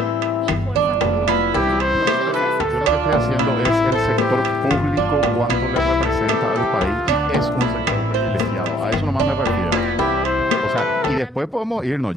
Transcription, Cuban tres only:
0, 0, Header, 1, 2, 480
1, 0, Start_track
1, 0, Key_signature, 0, "major"
1, 0, Tempo, 527704
1, 1405, Time_signature, 4, 2, 24, 8
1, 10168, End_track
2, 0, Start_track
2, 0, Title_t, "Cuban tres"
2, 0, Program_c, 0, 25
2, 0, Note_on_c, 0, 72, 69
2, 192, Note_off_c, 0, 72, 0
2, 688, Note_on_c, 0, 62, 76
2, 1152, Note_off_c, 0, 62, 0
2, 1170, Note_on_c, 0, 64, 83
2, 1400, Note_off_c, 0, 64, 0
2, 1410, Note_on_c, 0, 64, 77
2, 1872, Note_off_c, 0, 64, 0
2, 1889, Note_on_c, 0, 67, 65
2, 2119, Note_off_c, 0, 67, 0
2, 2127, Note_on_c, 0, 69, 76
2, 2591, Note_off_c, 0, 69, 0
2, 2608, Note_on_c, 0, 62, 94
2, 3071, Note_off_c, 0, 62, 0
2, 3085, Note_on_c, 0, 64, 69
2, 3549, Note_off_c, 0, 64, 0
2, 3566, Note_on_c, 0, 72, 70
2, 4030, Note_off_c, 0, 72, 0
2, 4523, Note_on_c, 0, 62, 70
2, 4988, Note_off_c, 0, 62, 0
2, 5000, Note_on_c, 0, 64, 85
2, 5232, Note_off_c, 0, 64, 0
2, 5242, Note_on_c, 0, 64, 67
2, 5708, Note_off_c, 0, 64, 0
2, 5723, Note_on_c, 0, 67, 61
2, 5955, Note_off_c, 0, 67, 0
2, 5964, Note_on_c, 0, 69, 67
2, 6429, Note_off_c, 0, 69, 0
2, 6447, Note_on_c, 0, 62, 86
2, 6911, Note_off_c, 0, 62, 0
2, 6929, Note_on_c, 0, 64, 70
2, 7392, Note_off_c, 0, 64, 0
2, 7406, Note_on_c, 0, 72, 67
2, 7871, Note_off_c, 0, 72, 0
2, 8365, Note_on_c, 0, 62, 85
2, 8831, Note_off_c, 0, 62, 0
2, 8845, Note_on_c, 0, 64, 90
2, 9074, Note_off_c, 0, 64, 0
2, 9085, Note_on_c, 0, 64, 73
2, 9552, Note_off_c, 0, 64, 0
2, 9564, Note_on_c, 0, 67, 55
2, 9798, Note_off_c, 0, 67, 0
2, 9802, Note_on_c, 0, 69, 77
2, 10168, Note_off_c, 0, 69, 0
2, 10168, End_track
0, 0, End_of_file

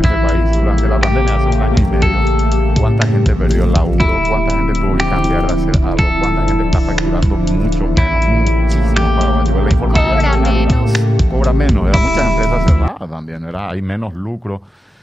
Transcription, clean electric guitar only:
0, 0, Header, 1, 2, 480
1, 0, Start_track
1, 0, Key_signature, -1, "minor"
1, 0, Tempo, 495868
1, 36, Time_signature, 4, 2, 24, 8
1, 12467, End_track
2, 0, Start_track
2, 0, Title_t, "Clean electric guitar"
2, 0, Program_c, 0, 27
2, 44, Note_on_c, 0, 64, 97
2, 961, Note_off_c, 0, 64, 0
2, 995, Note_on_c, 0, 67, 87
2, 1446, Note_off_c, 0, 67, 0
2, 1959, Note_on_c, 0, 69, 97
2, 2879, Note_off_c, 0, 69, 0
2, 3870, Note_on_c, 0, 64, 99
2, 4794, Note_off_c, 0, 64, 0
2, 4836, Note_on_c, 0, 67, 88
2, 5287, Note_off_c, 0, 67, 0
2, 5795, Note_on_c, 0, 69, 102
2, 6717, Note_off_c, 0, 69, 0
2, 7722, Note_on_c, 0, 64, 99
2, 8640, Note_off_c, 0, 64, 0
2, 8675, Note_on_c, 0, 67, 89
2, 9127, Note_off_c, 0, 67, 0
2, 9640, Note_on_c, 0, 69, 93
2, 10559, Note_off_c, 0, 69, 0
2, 11553, Note_on_c, 0, 64, 99
2, 12467, Note_off_c, 0, 64, 0
2, 12467, End_track
0, 0, End_of_file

